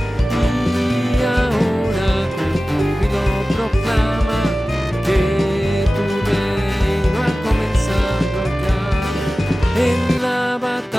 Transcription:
Already playing: picked electric bass G#1, twelve-string acoustic guitar F3 A#3 D#4, clean electric guitar G#4, trumpet A#4
0.18 picked electric bass A#1, twelve-string acoustic guitar A#2 D3 F3 A#3 D4, clean electric guitar D5, trumpet D5, kick, closed hi-hat
0.41 picked electric bass A#1, twelve-string acoustic guitar F3 A#3 D4, clean electric guitar A#4, kick, closed hi-hat
0.66 picked electric bass F2, twelve-string acoustic guitar D3 F3 A#3 D4, clean electric guitar G4, snare, closed hi-hat
0.88 picked electric bass A#2, twelve-string acoustic guitar F3 A#3 D4, clean electric guitar F4, closed hi-hat
1.12 twelve-string acoustic guitar A#2 D3 F3 A#3 D4, kick, closed hi-hat
1.36 picked electric bass D2, twelve-string acoustic guitar F3 A#3 D4, clean electric guitar G#4, kick, closed hi-hat
1.60 picked electric bass F2, twelve-string acoustic guitar D3 F3 A#3 D4, clean electric guitar A#4, snare, closed hi-hat
1.83 picked electric bass G1, twelve-string acoustic guitar F3 A#3 D4, clean electric guitar G#4, open hi-hat
2.08 picked electric bass F1, twelve-string acoustic guitar F2 C3 F3 G#3 C4 G4, clean electric guitar C5, trumpet C5, kick, crash
2.31 twelve-string acoustic guitar F3 G#3 C4 G4, clean electric guitar G#4, closed hi-hat
2.44 picked electric bass F1
2.55 twelve-string acoustic guitar F2 C3 F3 G#3 C4 G4, clean electric guitar G4, snare, closed hi-hat
2.78 picked electric bass G1, twelve-string acoustic guitar F3 G#3 C4 G4, clean electric guitar F4, trumpet G#4, closed hi-hat
3.02 picked electric bass C2, twelve-string acoustic guitar F3 G#3 C4 G4, trumpet C5, kick, closed hi-hat
3.25 picked electric bass C2, twelve-string acoustic guitar F3 G#3 C4 G4, clean electric guitar G#4, kick, closed hi-hat
3.50 twelve-string acoustic guitar F2 C3 F3 G#3 C4 G4, clean electric guitar A#4, snare, closed hi-hat
3.73 picked electric bass G#1, twelve-string acoustic guitar F3 G#3 C4 G4, clean electric guitar G#4, trumpet D5, kick, open hi-hat
3.97 picked electric bass A#1, twelve-string acoustic guitar A#2 F3 A#3 D4 F4, clean electric guitar D5, kick, closed hi-hat
4.20 twelve-string acoustic guitar A#3 D4 F4, clean electric guitar A#4, kick, closed hi-hat
4.33 picked electric bass A#1
4.44 twelve-string acoustic guitar A#2 F3 A#3 D4 F4, clean electric guitar G4, snare, closed hi-hat
4.67 picked electric bass C2, twelve-string acoustic guitar A#3 D4 F4, clean electric guitar F4, trumpet D#5, closed hi-hat
4.91 picked electric bass A#1, twelve-string acoustic guitar F3 A#3 D4 F4, trumpet D5, closed hi-hat
5.14 picked electric bass D2, twelve-string acoustic guitar A#3 D4 F4, clean electric guitar G#4, kick, closed hi-hat
5.38 twelve-string acoustic guitar A#2 F3 A#3 D4 F4, clean electric guitar A#4, snare, closed hi-hat
5.62 picked electric bass G1, twelve-string acoustic guitar A#3 D4 F4, clean electric guitar G#4, open hi-hat
5.85 picked electric bass G#1, twelve-string acoustic guitar G#2 D#3 G#3 B3 D#4, trumpet B4, clean electric guitar D#5, kick, closed hi-hat
6.08 twelve-string acoustic guitar G#3 B3 D#4, clean electric guitar B4, closed hi-hat
6.22 picked electric bass G#1
6.32 twelve-string acoustic guitar G#2 D#3 G#3 B3 D#4, clean electric guitar G#4, snare, closed hi-hat
6.56 picked electric bass B1, twelve-string acoustic guitar G#3 B3 D#4, clean electric guitar G4, trumpet G#4, closed hi-hat
6.80 picked electric bass D#2, twelve-string acoustic guitar D#3 G#3 B3 D#4, trumpet B4, kick, closed hi-hat
7.04 picked electric bass D#2, twelve-string acoustic guitar G#3 B3 D#4, clean electric guitar G#4, kick, closed hi-hat
7.27 twelve-string acoustic guitar G#2 D#3 G#3 B3 D#4, clean electric guitar A#4, snare, closed hi-hat
7.50 picked electric bass G#1, twelve-string acoustic guitar G#3 B3 D#4, clean electric guitar G#4, trumpet C5, kick, open hi-hat
7.74 picked electric bass A#1, twelve-string acoustic guitar A#2 D3 F3 C4 D4, clean electric guitar D5, kick, closed hi-hat
7.97 twelve-string acoustic guitar F3 C4 D4, clean electric guitar A#4, kick, closed hi-hat
8.11 picked electric bass A#1
8.21 twelve-string acoustic guitar A#2 D3 F3 C4 D4, clean electric guitar G4, snare, closed hi-hat
8.45 picked electric bass C2, twelve-string acoustic guitar F3 C4 D4, clean electric guitar F4, trumpet D5, closed hi-hat
8.68 picked electric bass A#1, twelve-string acoustic guitar D3 F3 C4 D4, trumpet D5, kick, closed hi-hat
8.91 picked electric bass D2, twelve-string acoustic guitar F3 C4 D4, clean electric guitar G#4, kick, closed hi-hat
9.15 twelve-string acoustic guitar A#2 D3 F3 C4 D4, clean electric guitar A#4, snare
9.27 snare
9.38 picked electric bass G1, twelve-string acoustic guitar F3 C4 D4, clean electric guitar G#4, snare
9.51 snare
9.62 twelve-string acoustic guitar F2 C3 D#3 G#3 C4, picked electric bass F2, trumpet A#4, clean electric guitar C5, kick, crash, tambourine
9.85 picked electric bass F2, twelve-string acoustic guitar D#3 G#3 C4, clean electric guitar G#4, trumpet C5, hi-hat pedal, open hi-hat, tambourine
10.09 picked electric bass D#2, twelve-string acoustic guitar C3 D#3 G#3 C4, clean electric guitar G4, snare, hi-hat pedal, open hi-hat, tambourine

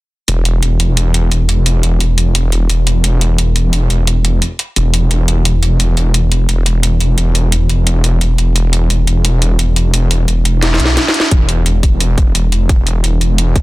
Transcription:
0.28 detuned saw bass E1, closed hi-hat
0.45 closed hi-hat
0.63 closed hi-hat
0.80 closed hi-hat
0.97 closed hi-hat
1.14 detuned saw bass E1, closed hi-hat
1.32 closed hi-hat
1.49 closed hi-hat
1.66 detuned saw bass E1, closed hi-hat
1.83 closed hi-hat
2.00 closed hi-hat
2.18 closed hi-hat
2.35 closed hi-hat
2.52 detuned saw bass E1, closed hi-hat
2.69 closed hi-hat
2.87 closed hi-hat
3.04 detuned saw bass E1, closed hi-hat
3.21 closed hi-hat
3.38 closed hi-hat
3.56 closed hi-hat
3.73 closed hi-hat
3.90 detuned saw bass E1, closed hi-hat
4.07 closed hi-hat
4.25 closed hi-hat
4.42 closed hi-hat
4.59 closed hi-hat
4.76 detuned saw bass E1, closed hi-hat
4.94 closed hi-hat
5.11 closed hi-hat
5.28 detuned saw bass E1, closed hi-hat
5.45 closed hi-hat
5.63 closed hi-hat
5.80 detuned saw bass E1, closed hi-hat
5.97 closed hi-hat
6.14 closed hi-hat
6.32 closed hi-hat
6.49 closed hi-hat
6.66 detuned saw bass E1, closed hi-hat
6.83 closed hi-hat
7.00 closed hi-hat
7.18 detuned saw bass E1, closed hi-hat
7.35 closed hi-hat
7.52 closed hi-hat
7.69 closed hi-hat
7.87 closed hi-hat
8.04 detuned saw bass E1, closed hi-hat
8.21 closed hi-hat
8.38 closed hi-hat
8.56 detuned saw bass E1, closed hi-hat
8.73 closed hi-hat
8.90 closed hi-hat
9.07 closed hi-hat
9.25 closed hi-hat
9.42 detuned saw bass E1, closed hi-hat
9.59 closed hi-hat
9.76 closed hi-hat
9.94 detuned saw bass E1, closed hi-hat
10.11 closed hi-hat
10.28 closed hi-hat
10.45 closed hi-hat
10.62 snare, closed hi-hat
10.74 snare
10.80 detuned saw bass B1, closed hi-hat
10.85 snare
10.97 snare, closed hi-hat
11.08 snare
11.14 closed hi-hat
11.20 snare
11.31 detuned saw bass E1, kick, closed hi-hat
11.49 closed hi-hat
11.66 closed hi-hat
11.83 kick, closed hi-hat
12.00 closed hi-hat
12.18 detuned saw bass E1, kick, closed hi-hat
12.35 closed hi-hat
12.52 closed hi-hat
12.69 detuned saw bass E1, kick, closed hi-hat
12.87 closed hi-hat
13.04 closed hi-hat
13.21 closed hi-hat
13.38 closed hi-hat
13.56 detuned saw bass E1, kick, closed hi-hat

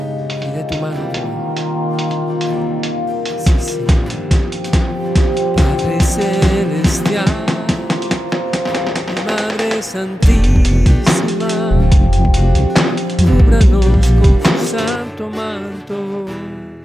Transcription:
0.08 synth drone D#3 A#3 F4
0.30 closed hi-hat
0.42 closed hi-hat
0.72 closed hi-hat
1.14 closed hi-hat
1.57 closed hi-hat
1.99 closed hi-hat
2.11 closed hi-hat
2.41 closed hi-hat
2.83 closed hi-hat
3.25 closed hi-hat
3.46 synth drone F3 C4 G4, kick, snare, closed hi-hat
3.68 closed hi-hat
3.89 kick, snare, closed hi-hat
4.10 closed hi-hat
4.31 kick, snare, closed hi-hat
4.52 closed hi-hat
4.64 closed hi-hat
4.73 kick, snare, closed hi-hat
5.15 kick, snare, closed hi-hat
5.37 closed hi-hat
5.58 kick, snare, closed hi-hat
5.79 closed hi-hat
6.00 kick, snare, closed hi-hat
6.21 closed hi-hat
6.33 closed hi-hat
6.42 kick, snare, closed hi-hat
6.84 synth drone A#3 F4 C5, kick, snare, closed hi-hat
7.06 snare, closed hi-hat
7.27 kick, snare, closed hi-hat
7.48 snare, closed hi-hat
7.69 kick, snare, closed hi-hat
7.90 snare, closed hi-hat
8.02 closed hi-hat
8.11 kick, snare, closed hi-hat
8.32 snare
8.53 kick, snare, closed hi-hat
8.65 snare
8.75 snare, closed hi-hat
8.87 snare
8.96 kick, snare, closed hi-hat
9.08 snare
9.17 snare, closed hi-hat
9.29 snare
9.38 kick, snare, closed hi-hat
9.50 snare
9.59 snare, closed hi-hat
9.71 snare, closed hi-hat
10.22 wobble bass F1, synth drone F3 C4 G4, kick, closed hi-hat
10.44 closed hi-hat
10.56 kick
10.65 closed hi-hat
10.86 wobble bass C2, kick, closed hi-hat
11.07 snare, clap, closed hi-hat
11.28 closed hi-hat
11.40 closed hi-hat
11.49 closed hi-hat
11.71 wobble bass D#1
11.92 wobble bass F1, kick, closed hi-hat
12.13 closed hi-hat
12.25 kick
12.34 closed hi-hat
12.55 wobble bass C2, closed hi-hat
12.76 snare, clap, closed hi-hat
12.97 closed hi-hat
13.10 closed hi-hat
13.19 wobble bass F2, closed hi-hat
13.31 wobble bass D#1
13.40 wobble bass G#1, kick
13.61 wobble bass A#1, synth drone A#3 F4 C5, kick, closed hi-hat
13.82 closed hi-hat
13.94 kick
14.03 closed hi-hat
14.24 wobble bass F1, kick, closed hi-hat
14.45 snare, clap, closed hi-hat
14.66 closed hi-hat
14.78 closed hi-hat
14.88 closed hi-hat

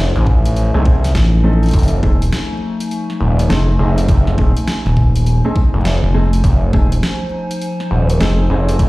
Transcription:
Already playing: analog synth bass F1, ambient pad F3 D#4 C5 G#5
0.16 analog synth bass A1, snare
0.27 kick
0.45 closed hi-hat
0.56 closed hi-hat
0.74 analog synth bass C2, clean electric guitar A3 C4 D#4 G#4
0.85 clean electric guitar A3 C4 D#4 G#4, kick
1.04 snare, closed hi-hat
1.15 analog synth bass A1, snare, closed hi-hat
1.44 clean electric guitar A3 C4 D#4 A4
1.63 closed hi-hat
1.66 closed hi-hat
1.69 closed hi-hat
1.71 analog synth bass F1, kick, closed hi-hat
1.74 ambient pad A3, closed hi-hat
1.79 closed hi-hat
1.83 closed hi-hat
1.88 closed hi-hat
2.03 analog synth bass D#1, clean electric guitar A3 C4 D#4 G#4, kick
2.22 closed hi-hat
2.33 snare, closed hi-hat
2.80 closed hi-hat
2.91 closed hi-hat
3.10 snare
3.20 analog synth bass D#1
3.39 snare, closed hi-hat
3.50 analog synth bass F1, clean electric guitar A3 C4 D#4 G#4, snare, closed hi-hat
3.79 analog synth bass F1, clean electric guitar A3 C4 D#4 G#4
3.98 snare, closed hi-hat
4.08 analog synth bass F1, kick, closed hi-hat
4.27 snare
4.38 analog synth bass D#1, clean electric guitar A3 C4 D#4 G#4, kick
4.57 closed hi-hat
4.68 snare, closed hi-hat
4.86 analog synth bass D#1, snare
4.97 kick
5.16 closed hi-hat
5.26 closed hi-hat
5.45 clean electric guitar A3 C4 D#4 G#4
5.56 kick
5.74 analog synth bass F1
5.85 snare, closed hi-hat
6.03 analog synth bass F1
6.14 clean electric guitar A3 C4 D#4 G#4
6.33 closed hi-hat
6.44 analog synth bass F1, ambient pad C5, kick, closed hi-hat
6.73 analog synth bass D#1, clean electric guitar A3 C4 D#4 G#4, kick
6.92 closed hi-hat
7.03 snare, closed hi-hat
7.51 closed hi-hat
7.62 closed hi-hat
7.80 snare
7.91 analog synth bass D#1
8.10 closed hi-hat
8.20 analog synth bass F1, clean electric guitar A3 C4 D#4 G#4, snare, closed hi-hat
8.50 analog synth bass F1, clean electric guitar A3 C4 D#4 G#4
8.69 snare, closed hi-hat
8.79 analog synth bass F1, kick, closed hi-hat

